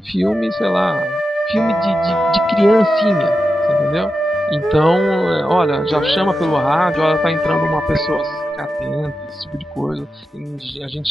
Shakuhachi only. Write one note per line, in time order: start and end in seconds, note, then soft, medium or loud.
0.21 0.34 E5 soft
0.32 1.59 D5 medium
1.58 2.82 E5 medium
2.82 3.12 D#5 medium
3.12 4.00 D5 medium
3.99 4.10 E5 soft
4.09 4.60 D5 medium
4.61 4.86 A4 medium
4.86 5.43 B4 medium
5.48 5.90 A4 medium
5.94 9.35 D5 medium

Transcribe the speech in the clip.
filme, sei lá, filme de, de, de criancinha, entendeu? Então, é, olha, já chama pelo rádio, olha, tá entrando uma pessoa, atenta, esse tipo de coisa. A gente